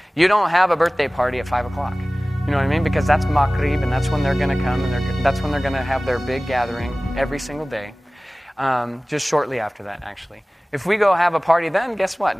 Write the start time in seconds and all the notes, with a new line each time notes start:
0.45 B1 F#2 F#4 F#5
4.72 B3
6.11 F#4
6.60 C#5 F#5
6.79 impact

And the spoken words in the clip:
You don't have a birthday party at 5 o'clock. You know what I mean? Because that's Maghrib, and that's when they're going to come, and that's when they're going to have their big gathering every single day. Um, just shortly after that, actually. If we go have a party then, guess what?